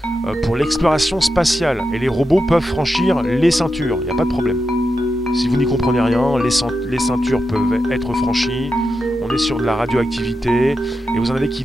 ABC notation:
X:1
M:5/4
L:1/8
Q:1/4=104
K:Gm
V:1 name="Marimba"
B, B E G B, G B, G B, G | =B, =B ^D ^F B, F B, F B, F | =B, =B D G B, G B, G B, G | B, B E G B, G B, G B, G |]